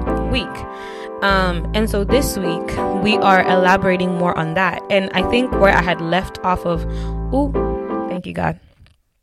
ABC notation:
X:1
M:4/4
L:1/16
Q:"Swing 16ths" 1/4=88
K:Ador
V:1 name="Upright piano"
[G,A,CEG]8- [G,A,CEG]3 z [G,A,CEG]2 [G,A,CEG]2 | [G,B,DFG]2 [G,B,DFG]2 [G,B,DFG]8- [G,B,DFG]2 [G,B,DFG]2 | [G,A,CEG]8- [G,A,CEG]3 z [G,A,CEG]2 [G,A,CEG]2 |]
V:2 name="Sub bass" clef=bass
A,,,2 z4 z A,,,6 z3 | z16 | A,,,2 z4 z A,,,6 z3 |]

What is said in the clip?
week. Um, and so this week we are elaborating more on that. And I think where I had left off of, oh, thank you, God.